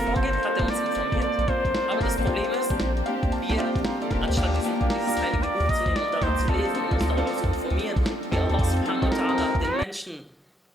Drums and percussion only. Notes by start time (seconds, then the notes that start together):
0.07 closed hi-hat
0.16 kick, closed hi-hat
0.33 closed hi-hat
0.43 closed hi-hat
0.59 kick, closed hi-hat
0.68 snare, closed hi-hat
0.86 closed hi-hat
0.95 closed hi-hat
1.12 kick, closed hi-hat
1.22 closed hi-hat
1.39 closed hi-hat
1.48 kick, closed hi-hat
1.65 kick, closed hi-hat
1.75 snare, closed hi-hat
1.92 closed hi-hat
2.01 kick, snare, closed hi-hat
2.18 closed hi-hat
2.27 kick, closed hi-hat
2.44 closed hi-hat
2.54 closed hi-hat
2.70 kick, closed hi-hat
2.80 snare, closed hi-hat
2.97 closed hi-hat
3.06 closed hi-hat
3.23 kick, closed hi-hat
3.32 closed hi-hat
3.49 snare, closed hi-hat
3.59 closed hi-hat
3.76 kick, closed hi-hat
3.85 snare, closed hi-hat
4.02 closed hi-hat
4.11 kick, snare, closed hi-hat
4.28 closed hi-hat
4.37 kick, closed hi-hat, crash
4.55 closed hi-hat
4.64 closed hi-hat
4.81 kick, closed hi-hat
4.90 snare, closed hi-hat
5.08 closed hi-hat
5.17 open hi-hat
5.34 kick, closed hi-hat
5.43 closed hi-hat
5.60 closed hi-hat
5.69 kick, closed hi-hat
5.86 kick, closed hi-hat
5.96 snare, closed hi-hat
6.12 closed hi-hat
6.22 kick, snare, closed hi-hat
6.39 closed hi-hat
6.48 kick, closed hi-hat
6.65 closed hi-hat
6.75 closed hi-hat
6.91 kick, closed hi-hat
7.01 snare, closed hi-hat
7.18 closed hi-hat
7.27 open hi-hat
7.44 kick, closed hi-hat
7.53 closed hi-hat
7.70 closed hi-hat
7.79 closed hi-hat
7.96 kick, closed hi-hat
8.06 snare, closed hi-hat
8.23 closed hi-hat
8.32 kick, snare, closed hi-hat
8.50 closed hi-hat
8.59 kick, closed hi-hat
8.77 closed hi-hat
8.86 closed hi-hat
9.02 kick, closed hi-hat
9.12 snare, closed hi-hat
9.29 closed hi-hat
9.38 open hi-hat
9.55 kick, closed hi-hat
9.65 closed hi-hat